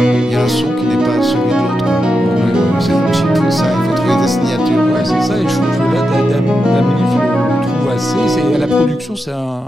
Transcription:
Already playing: B2 B3 D#4 F#4 B4
0.12 B3 D#4 F#4 B4
0.21 D#4 F#4 B4
0.32 B2 G#3
0.39 D#4 F#4 B4
0.46 B2 F#3 A#3 B3 D#4 F#4 B4
0.66 B3
0.81 B3 D#4 F#4 B4
0.99 B3 D#4 F#4 B4
1.16 C#4
1.33 B3 D#4 F#4 B4
1.50 C#4 D#4 F#4 A#4 D#5
1.66 D#4
1.80 D#4
1.84 C#4 F#4 A#4 D#5
2.02 A#3 D#4 F#4 A#4 D#5
2.36 A#3 F#4 A#4 D#5
2.54 G#2 E3 G#3 B3 C#4 E4 G#4
2.71 C#4
2.88 G#3 C#4 E4 G#4
3.05 G#2 E3 G#3 C#4 E4 G#4
3.22 D#4
3.39 C#4 E4 G#4
3.44 G#3
3.56 F#3 A#3 C#4 D#4 E4
3.73 E4
3.90 F#3 A#3 C#4 D#4 E4
4.06 F#3 A#3 C#4 E4
4.24 B3
4.41 A#3 C#4 E4
4.57 B2 F#3 B3 D#4 F#4 B4
4.71 E4
4.75 D#4
4.92 B3 D#4 F#4 B4
5.08 B3 D#4 F#4 B4
5.44 C#4 D#4 F#4 B4
5.60 C#4 D#4 E4 G#4 C#5
5.79 E4
5.94 C#4 E4 G#4 C#5
6.11 C#4 E4 G#4 C#5
6.46 G#3 E4 G#4 C#5
6.63 F#3 A#3 C#4 E4
6.80 B3
6.97 F#3 A#3 B3 C#4 E4
7.15 F#3 A#3 C#4 D#4
7.34 C#4
7.48 A#3 C#4 E4
7.66 B3 D#4 F#4 B4
8.01 B3 D#4 F#4 B4
8.17 B3 D#4 F#4 B4
8.52 D#4 F#4 B4
8.68 B3 D#4 F#4 B4

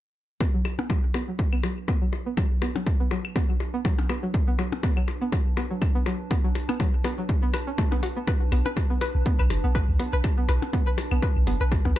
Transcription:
0.41 B3 D4, kick, percussion blips
0.54 F#3
0.65 percussion blips, claves
0.79 B3, percussion blips
0.84 B4
0.90 F#3, kick, percussion blips
1.14 B3, percussion blips
1.28 F#3
1.39 kick, percussion blips
1.46 A5
1.53 B3, claves
1.63 F#3, open hi-hat, percussion blips
1.88 B3, kick, percussion blips
2.02 F#3
2.13 open hi-hat, percussion blips
2.26 B3
2.37 F#3, kick, percussion blips, claves
2.62 B3, percussion blips
2.76 F#3, percussion blips
2.87 kick, percussion blips
3.00 B3
3.11 F#3, percussion blips
3.25 claves
3.36 B3, kick, percussion blips
3.49 F#3
3.60 open hi-hat, percussion blips
3.74 B3
3.85 F#3, kick, percussion blips
3.99 percussion blips
4.09 B3, open hi-hat, percussion blips, claves
4.23 F#3
4.34 kick, percussion blips
4.48 B3
4.59 F#3, open hi-hat, percussion blips
4.72 percussion blips
4.83 B3, kick, open hi-hat, percussion blips
4.97 F#3, claves
5.08 open hi-hat, percussion blips
5.21 B3
5.32 F#3, kick, percussion blips
5.57 B3, open hi-hat, percussion blips
5.71 F#3
5.82 kick, percussion blips, claves
5.95 B3
6.06 F#3, open hi-hat, percussion blips
6.31 B3, kick, percussion blips
6.44 F#3
6.55 open hi-hat, percussion blips
6.69 B3, open hi-hat, percussion blips, claves
6.80 F#3, kick, open hi-hat, percussion blips
7.04 B3, open hi-hat, percussion blips
7.18 F#3
7.29 kick, percussion blips
7.43 B3
7.54 B4, open hi-hat, percussion blips, claves
7.67 C#4
7.78 A3, kick, percussion blips
7.92 B3, percussion blips
8.03 F#4, open hi-hat, percussion blips
8.16 B3
8.27 B4, kick, percussion blips
8.52 B1 B3, open hi-hat, percussion blips, claves
8.66 B4, percussion blips
8.77 kick, open hi-hat, percussion blips
8.90 B3
9.01 B4, open hi-hat, percussion blips
9.15 B1
9.26 B3, kick, percussion blips
9.39 B1 B4, claves
9.50 F#1, open hi-hat, percussion blips
9.64 B1 B3
9.75 B4, kick, percussion blips
9.89 D2
9.99 B3, open hi-hat, percussion blips
10.13 B1 B4
10.24 kick, percussion blips, claves
10.38 B3
10.49 B1 B4, open hi-hat, percussion blips
10.62 percussion blips
10.73 B3, kick, open hi-hat, percussion blips
10.87 B4
10.98 open hi-hat, percussion blips
11.12 B1 B3, claves
11.22 B4, kick, percussion blips
11.36 B1
11.47 F#1 B3, open hi-hat, percussion blips
11.61 B1 B4
11.72 kick, percussion blips
11.85 D2 B3, percussion blips
11.96 B4, open hi-hat, percussion blips, claves

